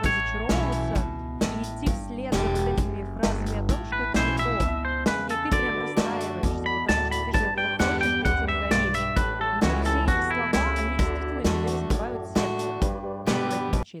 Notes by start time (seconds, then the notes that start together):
0.03 A1 A2 C#5, kick, closed hi-hat
0.49 B1 E3 A3 C#4 E4, snare, closed hi-hat
0.72 closed hi-hat
0.95 C#2 B2, kick, closed hi-hat
1.41 A1 A2, snare, closed hi-hat
1.64 closed hi-hat
1.86 G1 G2, kick, closed hi-hat
2.32 E1 D3 G3 B3 G4, snare, closed hi-hat
2.55 closed hi-hat
2.77 F#1 F#2, kick, closed hi-hat
3.23 G1 G2, snare, closed hi-hat
3.46 closed hi-hat
3.69 A1 A2, kick, closed hi-hat
3.92 B4
4.14 B1 E3 A3 C#4 E4 C5, snare, closed hi-hat
4.37 C#4 E4 E5, closed hi-hat
4.60 C#2 B2, kick, closed hi-hat
4.85 C5
5.06 E2 C#3 B4, snare, closed hi-hat
5.29 A4, closed hi-hat
5.51 D2 D3 F#4 A4 D5, kick, closed hi-hat
5.74 F#4 A4 B4, muted upright bass stroke
5.96 F#2 D3 A3 D4 F#4 A4 D5, snare, closed hi-hat
6.21 closed hi-hat
6.41 E2 B2 F#4 A4 D5, kick, closed hi-hat
6.66 B5
6.87 D2 A2 F#4 A4 D5 A5, snare, closed hi-hat
7.11 B5, closed hi-hat
7.33 G2 G4 B4 D5 A5, kick, closed hi-hat
7.56 G4 B4 D5 G5
7.79 E2 D3 G3 B3 G4 B4 D5 F#5, snare, closed hi-hat
8.01 G4 G5, closed hi-hat
8.05 B3
8.25 D2 F#2 G4 B4 D5 F#5, kick, closed hi-hat
8.48 E5
8.70 B1 G2 G4 B4 D5, snare, closed hi-hat
8.94 E5, closed hi-hat
9.16 A1 A2 G4 A4 B4 C#5, kick, closed hi-hat
9.39 G4 A4 C#5
9.61 C#2 E3 G3 C#4 E4 F#4 G4 A4 C#5, snare, closed hi-hat
9.84 C#4 E4 A4, closed hi-hat
10.08 E2 B2 F#4 G4 A4 B4, kick, closed hi-hat
10.31 E4
10.53 C#2 C#3 E4 G4 A4 C#5, snare, closed hi-hat
10.76 closed hi-hat
10.98 D2 D3 F#4 A4 D5, kick, closed hi-hat
11.21 F#4 A4 D5
11.44 E2 D3 A3 D4 F#4 A4 D5, snare, closed hi-hat
11.67 closed hi-hat
11.90 F#2 A2 F#4 A4 D5, kick, closed hi-hat
12.35 A2 D3 A3 D4 F#4 A4 D5, snare, closed hi-hat
12.59 closed hi-hat
12.80 G2 G4 B4 D5, kick, closed hi-hat
13.03 G4 B4 D5
13.26 B2 D3 G3 B3 G4 B4 D5, snare, closed hi-hat
13.51 closed hi-hat
13.72 A2 B2 G4 B4 C#5, kick, closed hi-hat